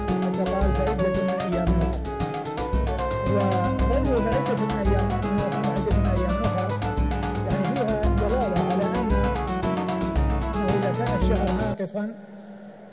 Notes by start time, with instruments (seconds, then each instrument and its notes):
Already playing: flugelhorn G#4
0.08 nylon-string guitar F#3 C#4 E4 A4, pandeiro, tamborim, maracas, surdo
0.22 pandeiro, tamborim, maracas
0.33 flugelhorn A4, pandeiro
0.45 nylon-string guitar C#4 E4 A4, flugelhorn C#5, pandeiro, tamborim, maracas, surdo
0.61 nylon-string guitar C#3, flugelhorn G#4, pandeiro, maracas, surdo
0.75 nylon-string guitar C#4 E4 A4, pandeiro, tamborim, maracas
0.86 flugelhorn A4, pandeiro, tamborim
0.98 nylon-string guitar F#3, flugelhorn C#5, pandeiro, maracas
1.14 nylon-string guitar F#3 C#4 E4 A4, pandeiro, maracas, surdo
1.28 pandeiro, tamborim, maracas
1.39 flugelhorn D#5, pandeiro, tamborim, maracas
1.51 nylon-string guitar C#4 E4 A4, flugelhorn E5, pandeiro, maracas, surdo
1.66 nylon-string guitar C#3 F#3, flugelhorn E4, pandeiro, tamborim, maracas, surdo
1.81 nylon-string guitar C#4 E4 A4, pandeiro, tamborim, maracas, surdo
1.93 pandeiro, maracas
2.04 nylon-string guitar C#4 F#4, flugelhorn G#4, pandeiro, maracas, surdo
2.20 nylon-string guitar D#3, pandeiro, tamborim, maracas, surdo
2.34 pandeiro, tamborim, maracas
2.45 flugelhorn A4, pandeiro, maracas
2.57 nylon-string guitar C#4 F#4 A4, flugelhorn B4, pandeiro, tamborim, maracas, surdo
2.73 nylon-string guitar D#3 A3, pandeiro, maracas, surdo
2.87 nylon-string guitar C#4 F#4 A4, flugelhorn C#5, pandeiro, tamborim, maracas
2.98 flugelhorn C5, pandeiro, tamborim
3.11 nylon-string guitar A2, pandeiro, maracas
3.26 nylon-string guitar G#2 F#3 C4 D#4, pandeiro, maracas, surdo
3.40 pandeiro, tamborim, maracas
3.52 pandeiro, tamborim
3.64 nylon-string guitar F#3 C4 D#4, pandeiro, maracas, surdo
3.79 nylon-string guitar G#2 D#3, flugelhorn C5, pandeiro, tamborim, maracas, surdo
3.93 nylon-string guitar F#3 C4 D#4, pandeiro, tamborim, maracas, surdo
4.04 nylon-string guitar C3, flugelhorn G#4, pandeiro, maracas, surdo
4.16 nylon-string guitar G#3 B3 E4, flugelhorn B4, pandeiro, maracas, surdo
4.31 nylon-string guitar C#3, cavaquinho E4 B4 C#5 E5, pandeiro, tamborim, maracas, surdo
4.46 nylon-string guitar G#3 B3 E4, pandeiro, tamborim, maracas
4.57 cavaquinho E4 B4 C#5 E5, flugelhorn A4, pandeiro, maracas
4.69 cavaquinho E4 B4 C#5 E5, pandeiro, tamborim, maracas, surdo
4.85 nylon-string guitar G#2 G#3 B3 E4, flugelhorn G#4, pandeiro, maracas, surdo
4.99 cavaquinho B4 C#5 E5, pandeiro, tamborim, maracas
5.10 cavaquinho E4 B4 C#5 E5, flugelhorn F#4, pandeiro, tamborim, maracas
5.22 nylon-string guitar C#3 G#3 B3 E4, flugelhorn G#4, cavaquinho B4 C#5 E5, pandeiro, maracas
5.37 nylon-string guitar C#3, cavaquinho E4 B4 C#5 E5, pandeiro, maracas, surdo
5.52 nylon-string guitar G#3 B3 E4, cavaquinho E4 B4 C#5 E5, pandeiro, tamborim, maracas
5.63 cavaquinho E4 B4 C#5 E5, flugelhorn A4, pandeiro, tamborim, maracas
5.76 pandeiro, maracas, surdo
5.91 nylon-string guitar G#2 G#3 B3 E4, flugelhorn D#5, pandeiro, tamborim, maracas, surdo
6.04 cavaquinho B4 C#5 E5, pandeiro, tamborim, maracas, surdo
6.15 cavaquinho E4 B4 C#5 E5, flugelhorn C#5, pandeiro, maracas, surdo
6.28 nylon-string guitar F#3 B3 D4, cavaquinho B4 C#5 E5, flugelhorn D5, pandeiro, maracas, surdo
6.43 nylon-string guitar G#2, cavaquinho D4 G#4 B4 F#5, pandeiro, tamborim, maracas, surdo
6.58 pandeiro, tamborim, maracas
6.69 cavaquinho D4 G#4 B4 F#5, flugelhorn B4, pandeiro, maracas
6.81 nylon-string guitar F#3 B3 D4, cavaquinho D4 G#4 B4 F#5, flugelhorn A4, pandeiro, tamborim, maracas, surdo
6.97 nylon-string guitar G#2 D3, pandeiro, maracas, surdo
7.10 nylon-string guitar F#3 B3 D4, flugelhorn G#4, cavaquinho G#4 B4 F#5, pandeiro, tamborim, maracas
7.22 cavaquinho D4 G#4 B4 F#5, flugelhorn G#4, pandeiro, tamborim
7.34 nylon-string guitar G#2, cavaquinho G#4 B4 F#5, pandeiro, maracas
7.49 nylon-string guitar C#3 G#3 B3 F4, cavaquinho F4 B4 C#5 F5, pandeiro, maracas, surdo
7.64 cavaquinho F4 B4 C#5 F5, pandeiro, tamborim, maracas
7.74 cavaquinho F4 B4 C#5 F5, pandeiro, tamborim
7.88 nylon-string guitar G#3 B3 F4, pandeiro, maracas, surdo
8.03 nylon-string guitar G#2, flugelhorn F4, pandeiro, tamborim, maracas, surdo
8.16 nylon-string guitar G#3 B3 F4, cavaquinho B4 C#5 F5, pandeiro, tamborim, maracas, surdo
8.28 cavaquinho F4 B4 C#5 F5, flugelhorn F#4, pandeiro, maracas, surdo
8.40 nylon-string guitar E3 A3 C#4, flugelhorn G#4, cavaquinho B4 C#5 F5, pandeiro, maracas, surdo
8.56 nylon-string guitar F#2 F#3, cavaquinho F#4 A4 C#5 E5, pandeiro, tamborim, maracas, surdo
8.70 pandeiro, tamborim, maracas
8.81 cavaquinho F#4 A4 C#5 E5, flugelhorn A4, pandeiro, maracas
8.94 nylon-string guitar E3 A3 C#4, cavaquinho F#4 A4 C#5 E5, flugelhorn B4, pandeiro, tamborim, maracas, surdo
9.03 flugelhorn A4
9.10 nylon-string guitar C#3, flugelhorn B4, pandeiro, maracas, surdo
9.23 nylon-string guitar E3 A3 C#4, cavaquinho A4 C#5 E5, pandeiro, tamborim, maracas
9.34 cavaquinho F#4 A4 C#5 E5, flugelhorn G#4, pandeiro, tamborim, maracas
9.46 nylon-string guitar F#3, flugelhorn F#4, cavaquinho A4 C#5 E5, pandeiro, maracas
9.62 nylon-string guitar F#2 E3 F#3 A3 C#4, flugelhorn E4, cavaquinho F#4 A4 C#5 E5, pandeiro, maracas, surdo
9.76 flugelhorn D#4, cavaquinho F#4 A4 C#5 E5, pandeiro, tamborim, maracas
9.87 flugelhorn E4, cavaquinho F#4 A4 C#5 E5, pandeiro, tamborim, maracas
10.00 nylon-string guitar E3 A3 C#4, pandeiro, maracas, surdo
10.16 nylon-string guitar C#3, flugelhorn D#4, pandeiro, tamborim, maracas, surdo
10.29 nylon-string guitar E3 A3 C#4, cavaquinho A4 C#5 E5, pandeiro, tamborim, maracas, surdo
10.40 flugelhorn E4, cavaquinho F#4 A4 C#5 E5, pandeiro, maracas, surdo
10.52 flugelhorn G#4, cavaquinho A4 C#5 E5, pandeiro, maracas, surdo
10.68 nylon-string guitar B2 F#3 A3 D#4, cavaquinho D#4 A4 B4 D#5, pandeiro, tamborim, maracas, surdo
10.82 pandeiro, tamborim, maracas
10.93 cavaquinho D#4 A4 B4 D#5, flugelhorn A4, pandeiro
11.06 nylon-string guitar F#3 A3 D#4, cavaquinho D#4 A4 B4 D#5, flugelhorn B4, pandeiro, tamborim, maracas, surdo
11.21 nylon-string guitar F#2 F#3, flugelhorn A4, pandeiro, maracas, surdo
11.35 nylon-string guitar F#3 A3 D#4, flugelhorn F#4, cavaquinho A4 B4 D#5, pandeiro, tamborim, maracas
11.47 flugelhorn C#4, cavaquinho D#4 A4 B4 D#5, pandeiro, tamborim, maracas
11.59 nylon-string guitar B2, cavaquinho A4 B4 D#5, pandeiro, maracas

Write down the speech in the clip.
حتى قال فعدة من أيام أخر. وقوله فعدة من أيام من فعدة من أيام أخر يعني فيها دلالة على أن أنه إذا كان الشهر ناقصا